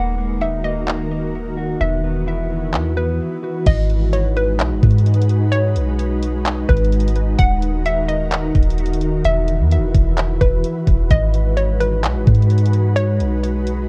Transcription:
Already playing: D#1 D#3 A#3 D#4 F#4 A#4 F#5
0.18 A#3
0.41 D#4 E5
0.64 A#3 D#5
0.88 A#3, clap
1.11 A#3
1.57 F#4
1.80 E1 E3 B3 E4 B4 E5
2.04 B3
2.27 E4
2.50 B3
2.74 E2 B3, clap
2.97 B3 B4
3.43 F#4
3.67 G#1 G#3 D#4 F#4 B4 D#5, kick, closed hi-hat, crash
3.90 closed hi-hat
4.13 C#5, closed hi-hat
4.37 B4, closed hi-hat
4.59 B1, clap, closed hi-hat
4.71 G#1
4.83 G#2, kick, closed hi-hat
4.91 closed hi-hat
4.98 closed hi-hat
5.06 closed hi-hat
5.14 closed hi-hat
5.22 closed hi-hat
5.29 closed hi-hat
5.52 C#5, closed hi-hat
5.76 B1, closed hi-hat
5.99 closed hi-hat
6.23 closed hi-hat
6.46 clap, closed hi-hat
6.69 G#1 B4, kick, closed hi-hat
6.77 closed hi-hat
6.84 closed hi-hat
6.92 closed hi-hat
7.00 closed hi-hat
7.08 closed hi-hat
7.15 closed hi-hat
7.38 D#1 D#3 F#4 A#4 F#5, kick, closed hi-hat
7.62 closed hi-hat
7.85 E5, closed hi-hat
8.08 D#5, closed hi-hat
8.32 clap, closed hi-hat
8.55 D#1, kick, closed hi-hat
8.63 closed hi-hat
8.70 closed hi-hat
8.78 closed hi-hat
8.86 closed hi-hat
8.94 closed hi-hat
9.01 closed hi-hat
9.25 E1 E3 E4 F#4 B4 E5, closed hi-hat
9.48 closed hi-hat
9.60 E2
9.71 closed hi-hat
9.77 E1
9.95 E1, kick, closed hi-hat
10.18 clap, closed hi-hat
10.41 E1 B4, kick, closed hi-hat
10.64 closed hi-hat
10.87 E1, kick, closed hi-hat
11.11 G#1 G#3 D#4 D#5, kick, closed hi-hat
11.34 closed hi-hat
11.57 C#5, closed hi-hat
11.81 B4, closed hi-hat
12.04 B1, clap, closed hi-hat
12.15 G#1
12.27 G#2, kick, closed hi-hat
12.35 closed hi-hat
12.42 closed hi-hat
12.50 closed hi-hat
12.58 closed hi-hat
12.66 closed hi-hat
12.74 closed hi-hat
12.96 C#5, closed hi-hat
13.20 B1, closed hi-hat
13.44 closed hi-hat
13.67 closed hi-hat

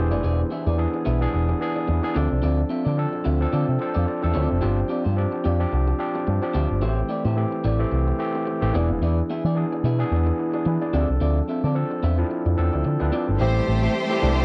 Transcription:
Already playing: E1 E3 B3 D4 G4 G#4 C5
0.11 F1 B3 E4 G#4 D5
0.23 E1 B3 E4 G#4 D5
0.51 B3 E4 G#4 E5
0.66 E2 B3 E4 G#4 D5
0.78 E3 B3 D4 G#4
0.94 muted clean electric guitar stroke
1.05 B1 B3 E4 G#4 E5
1.20 E3 B3 D4 G#4, muted clean electric guitar stroke
1.33 E1, muted clean electric guitar stroke
1.49 muted clean electric guitar stroke
1.60 E3 B3 D4 G#4
1.76 muted clean electric guitar stroke
1.88 E2, muted clean electric guitar stroke
2.03 E3 B3 D4 G#4, muted clean electric guitar stroke
2.15 D2 F3 C4 D4 F4 A4 D5
2.30 C2, muted clean electric guitar stroke
2.42 D2 C4 F4 A4 D5
2.69 C4 F4 A4 E5
2.85 D3 C4 F4 A4 D5
2.97 F3 C4 D4 A4
3.13 muted clean electric guitar stroke
3.24 D2 C4 F4 A4 E5
3.40 F3 C4 D4 A4, muted clean electric guitar stroke
3.52 D3 C4 F4 A4 D5
3.68 C3, muted clean electric guitar stroke
3.79 F3 C4 D4 A4 C5, muted clean electric guitar stroke
3.94 F2 C4 F4 A4 D5
4.07 D5, muted clean electric guitar stroke
4.22 E2 F3 C4 D4 A4, muted clean electric guitar stroke
4.34 D2 C4 F4 A4 D5 E5
4.49 F1, muted clean electric guitar stroke
4.61 G1 F3 C4 D4 F4 G4 C5
4.88 C4 F4 G4 D5
5.04 G2 C4 F4 G4 C5
5.16 F3 C4 D4 G4
5.32 muted clean electric guitar stroke
5.44 F2 C4 F4 G4 D5
5.59 F3 C4 D4 G4, muted clean electric guitar stroke
5.72 C2, muted clean electric guitar stroke
5.88 muted clean electric guitar stroke
5.99 F3 C4 D4 G4
6.15 muted clean electric guitar stroke
6.27 G2, muted clean electric guitar stroke
6.42 F3 C4 D4 G4, muted clean electric guitar stroke
6.54 D2 C4 F4 G4 C5
6.70 G1, muted clean electric guitar stroke
6.81 A1 E3 A3 C4 E4 F#4 G4 C5
6.89 G4
7.09 A3 E4 G4 D5
7.25 A2 A3 E4 G4 C5
7.36 E3 A3 C4 G4
7.52 muted clean electric guitar stroke
7.64 A1 A3 E4 G4 D5
7.79 E3 A3 C4 G4, muted clean electric guitar stroke
7.92 C2, muted clean electric guitar stroke
8.07 muted clean electric guitar stroke
8.18 E3 A3 C4 G4
8.35 muted clean electric guitar stroke
8.46 G5, muted clean electric guitar stroke
8.61 A1 E3 A3 C4 G4, muted clean electric guitar stroke
8.73 E1 E3 B3 D4 E4 G#4 B4 D5
8.90 F1, muted clean electric guitar stroke
9.02 E2 B3 E4 G#4 D5
9.30 B3 E4 G#4 E5
9.45 E3 B3 E4 G#4 D5
9.55 E3 B3 D4 G#4
9.73 muted clean electric guitar stroke
9.84 B2 B3 E4 G#4 E5
9.99 E3 B3 D4 G#4, muted clean electric guitar stroke
10.11 E2, muted clean electric guitar stroke
10.27 muted clean electric guitar stroke
10.39 B3 E4
10.54 D4 G#4, muted clean electric guitar stroke
10.65 E3 E4 B4, muted clean electric guitar stroke
10.82 G#4 D5, muted clean electric guitar stroke
10.93 D2 F3 C4 D4 F4 G4 A4 D5
11.00 A4
11.09 C2, muted clean electric guitar stroke
11.21 D2 C4 F4 A4 D5
11.48 C4 F4 A4 E5
11.64 D3 C4 F4 A4 D5
11.75 F3 C4 D4 A4
11.91 muted clean electric guitar stroke
12.03 E2 C4 F4 A4 E5
12.18 F3 C4 D4 E4, muted clean electric guitar stroke
12.31 muted clean electric guitar stroke
12.46 F2, muted clean electric guitar stroke
12.57 E2 F3 C4 D4 A4
12.73 D2, muted clean electric guitar stroke
12.85 D3, muted clean electric guitar stroke
12.99 D2 F3 C4 D4 B4, muted clean electric guitar stroke
13.12 C4 F4 A4 D5
13.28 G1, muted clean electric guitar stroke
13.39 A1 E3 G3 A3 C4 E4 G4 C5 E5 A5 C6
13.67 A1, muted clean electric guitar stroke
13.82 A3 E4 G4 C5
13.94 muted clean electric guitar stroke
14.09 E3 G3 A3 C4 G4, muted clean electric guitar stroke
14.21 C2 E3 G3 A3 C4 D4 E4 G4 D5
14.37 muted clean electric guitar stroke

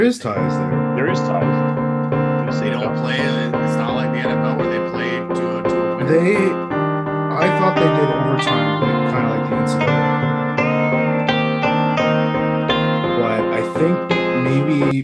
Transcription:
0.36 D3 A#3 C4
0.71 D3 A#3 C4
1.07 D3 A#3 C4
1.41 D3 A#3 C4
1.76 D3 A#3 C4
2.12 D3 A#3 C4
2.47 D#3 A#3 C4
2.84 D#3 A#3 C4
3.18 D#3 A#3 C4
3.53 D#3 A#3 C4
3.89 D#3 A#3 C4
4.25 D#3 A#3 C4
4.59 F3 G#3 C4
4.93 F3 G#3 C4
5.29 F3 G#3 C4
5.64 F3 G#3 C4
6.00 F3 G#3 C4
6.34 F3 G#3 C4
6.70 D#3 G3 D4
7.06 D#3 G3 D4
7.40 D#3 G3 D4
7.75 D#3 G3 D4 D#4
8.10 D#3 G3 D4
8.39 G4
8.46 D#3 G3 D4 F4
8.81 D3 A#3 C4
9.16 D3 A#3 C4
9.51 D3 A#3 C4
9.81 D#4
9.87 D3 A#3 C4 D4
10.22 D3 A#3 C4
10.57 D3 A#3 C4 D#4
10.92 D#3 A#3 C4
11.08 D4
11.28 D#3 A#3 C4 G4
11.63 D#3 A#3 C4 D4
11.97 D#3 A#3 C4 D#4
12.34 D#3 A#3 C4
12.69 D#3 A#3 C4 F4
13.04 F3 G#3 C4
13.38 F3 G#3 C4
13.75 F3 G#3 C4
14.10 F3 G#3 C4 G#4
14.46 F3 G#3 C4
14.80 F3 G#3 C4

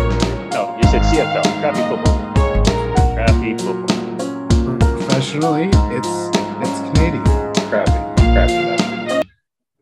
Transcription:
Already playing: A#1 A#2 F3 C#4 A#4
0.10 snare
0.20 snare, closed hi-hat, sleigh bells
0.51 F5, closed hi-hat, shaker, sleigh bells
0.82 G#1 G#2 F5, kick, closed hi-hat, sleigh bells
1.13 D#3, closed hi-hat, shaker, sleigh bells
1.43 G#2, snare, closed hi-hat, sleigh bells
1.73 A#3 D#5, snare, shaker, sleigh bells
2.05 G#2, kick, closed hi-hat, sleigh bells
2.36 G#4 C#5, kick, shaker, sleigh bells
2.55 G#1
2.65 A#1 A#4, snare, closed hi-hat, sleigh bells
2.95 A#1 F#5, kick, closed hi-hat, shaker, sleigh bells
3.27 A#2, kick, closed hi-hat, sleigh bells
3.58 F#3, closed hi-hat, shaker, sleigh bells
3.88 A#2, snare, closed hi-hat, sleigh bells
4.19 C#4, shaker, sleigh bells
4.50 A#2, kick, closed hi-hat, sleigh bells
4.81 A#4, kick, shaker, sleigh bells
5.00 snare
5.10 snare, closed hi-hat, sleigh bells
5.42 F#5, closed hi-hat, shaker, sleigh bells
5.72 G#2, kick, closed hi-hat, sleigh bells
6.03 F3, closed hi-hat, shaker, sleigh bells
6.33 G#2, snare, closed hi-hat, sleigh bells
6.62 C#4, snare, shaker, sleigh bells
6.95 G#2, kick, closed hi-hat, sleigh bells
7.26 G#4, kick, shaker, sleigh bells
7.55 snare, closed hi-hat, sleigh bells
7.86 F5, kick, closed hi-hat, shaker, sleigh bells
8.17 A#1 A#2 F5, kick, closed hi-hat, sleigh bells
8.47 F3, closed hi-hat, shaker, sleigh bells
8.78 A#2, snare, closed hi-hat, sleigh bells
9.08 C#4 D#5, shaker, sleigh bells

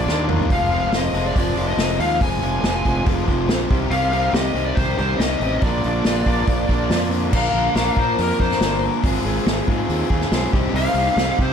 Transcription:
Already playing: D5
0.06 D#2 A#2 D3 A#3 D4 F4, snare
0.28 A#2 D3 A#3 D4 F4, mid tom
0.39 floor tom
0.50 F1 F2 C3 F3 G#3 C4 F4 F5, kick, open hi-hat
0.71 F2 C3 F3 G#3 C4 F4 F5, open hi-hat
0.92 F1 F2 C3 F3 G#3 C4 F4 D#5, snare, open hi-hat
1.13 F1 F2 C3 F3 G#3 C4 F4, open hi-hat
1.27 D5
1.35 F1 F2 C3 F3 G#3 C4 F4 D5, kick, open hi-hat
1.56 F1 F2 C3 F3 G#3 C4 F4, open hi-hat
1.68 D#5
1.77 F1 F2 C3 F3 G#3 C4 F4, snare, open hi-hat
1.99 D#2 F2 C3 F3 G#3 C4 F4 F5, open hi-hat
2.21 F1 F2 C3 F3 G#3 C4 F4 G#5, kick, open hi-hat
2.41 F1 F2 C3 F3 G#3 C4 F4, open hi-hat
2.62 F1 F2 C3 F3 G#3 C4 F4, snare, open hi-hat
2.84 F1 F2 C3 F3 G#3 C4 F4, kick, open hi-hat
3.05 F1 F2 C3 F3 G#3 C4 F4, kick, open hi-hat
3.27 F1 F2 C3 F3 G#3 C4 F4, kick, open hi-hat
3.48 A#1 F2 C3 F3 G#3 C4 F4, snare, open hi-hat
3.69 C2 C3 D#3 G3 C4 G4, kick, open hi-hat
3.90 C2 C3 D#3 G3 C4 G4 F5, open hi-hat
4.11 C3 D#3 G3 C4 G4 F5, open hi-hat
4.32 C2 C3 D#3 G3 C4 G4 D#5, snare, open hi-hat
4.54 C2 C3 D#3 G3 C4 G4, open hi-hat
4.66 D5
4.75 C2 C3 D#3 G3 C4 G4 C5, kick, open hi-hat
4.98 C2 C3 D#3 G3 C4 G4 C5, open hi-hat
5.18 C2 C3 D#3 G3 C4 G4 D#5, snare, open hi-hat
5.40 A1 C3 D#3 G3 C4 G4, open hi-hat
5.62 A#1 A#2 D3 A#3 D4 F4 D5, kick, open hi-hat
5.84 A#1 A#2 D3 A#3 D4 F4, open hi-hat
6.04 A#1 A#2 D3 A#3 D4 F4, snare, open hi-hat
6.25 A#1 A#2 D3 A#3 D4 F4, kick, open hi-hat
6.47 A#1 A#2 D3 A#3 D4 F4, kick, open hi-hat
6.68 A#1 A#2 D3 A#3 D4 F4, kick, open hi-hat
6.89 F2 A#2 D3 A#3 D4 F4, snare, open hi-hat
7.10 A#2 D3 A#3 D4 F4, open hi-hat
7.31 A#1 A#2 D3 F3 A#3 D4 A#4, kick, crash
7.36 F5
7.52 A#1 F3 A#3 D4 A#4
7.74 A#1 F3 A#3 D4 A#4, snare, open hi-hat
7.95 A#2 F3 A#3 D4 A#4, kick
7.99 C5
8.18 F2 A#4, open hi-hat
8.39 F2 F3 A#3 D4 A#4 C5, kick
8.51 snare
8.60 G1 A#2 D3 F3 A#3 D4 A#4, snare, open hi-hat
9.03 G#1 G#3 C4 F4 G#4, kick, open hi-hat
9.25 G#1 C4 F4 G#4
9.46 G#1 G#3 C4 F4 G#4, snare, open hi-hat
9.68 G#2 C4 F4 G#4, kick
9.89 D#2, open hi-hat
10.09 D#2 C4 F4 G#4, kick
10.21 snare
10.31 B1 G#3 C4 F4 G#4, snare, open hi-hat
10.53 C2 C3 G3 C4 D#4 G4, kick
10.73 C2 C3 G3 C4 D#4 G4 F5, open hi-hat
10.94 C2 D#4 G4
10.99 C4
11.16 C2 G3 C4 D#4 G4, snare, open hi-hat
11.38 C3 C4 D#4 G4, kick
11.43 C5

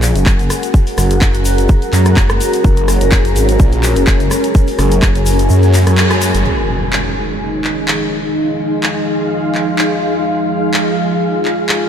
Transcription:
Already playing: A#1 C#4 F#4 G#4 A#4 F#5 A#5
0.02 clap, open hi-hat, shaker
0.15 F#1, closed hi-hat, shaker
0.26 kick, clap, shaker
0.39 closed hi-hat, shaker
0.50 cross-stick, open hi-hat, shaker
0.63 closed hi-hat, shaker
0.74 kick, shaker
0.87 open hi-hat, shaker
0.98 F#1, cross-stick, open hi-hat, shaker
1.10 closed hi-hat, shaker
1.21 kick, clap, shaker
1.34 F#1, closed hi-hat, shaker
1.45 open hi-hat, shaker
1.58 closed hi-hat, shaker
1.69 kick, shaker
1.82 closed hi-hat, shaker
1.93 F#2, clap, open hi-hat, shaker
2.05 cross-stick, closed hi-hat, shaker
2.17 F#1, kick, clap, shaker
2.29 cross-stick, closed hi-hat, shaker
2.41 open hi-hat, shaker
2.53 closed hi-hat, shaker
2.64 F#1, kick, shaker
2.77 closed hi-hat, shaker
2.88 cross-stick, open hi-hat, shaker
3.01 F#1, closed hi-hat, shaker
3.12 kick, clap, shaker
3.25 closed hi-hat, shaker
3.36 G#1 G#5, open hi-hat, shaker
3.49 closed hi-hat, shaker
3.60 A#1, kick, shaker
3.72 closed hi-hat, shaker
3.83 clap, open hi-hat, shaker
3.96 F#1, closed hi-hat, shaker
4.07 kick, clap, shaker
4.20 closed hi-hat, shaker
4.31 cross-stick, open hi-hat, shaker
4.44 closed hi-hat, shaker
4.55 kick, shaker
4.67 open hi-hat, shaker
4.79 F#1, cross-stick, open hi-hat, shaker
4.92 closed hi-hat, shaker
5.02 kick, clap, shaker
5.15 F#1, closed hi-hat, shaker
5.26 open hi-hat, shaker
5.39 closed hi-hat, shaker
5.50 F#2, shaker
5.63 closed hi-hat, shaker
5.74 clap, open hi-hat, shaker
5.87 F#2, cross-stick, closed hi-hat, shaker
5.98 clap, shaker
6.11 cross-stick, closed hi-hat, shaker
6.22 open hi-hat, shaker
6.35 F#1, closed hi-hat, shaker
6.45 F3 D#4 G#4, impact
6.57 G#4
6.93 clap
7.14 F5
7.20 C6
7.64 clap
7.88 clap
8.83 clap
9.55 clap
9.79 clap
10.26 F4
10.74 clap
11.45 clap
11.69 clap

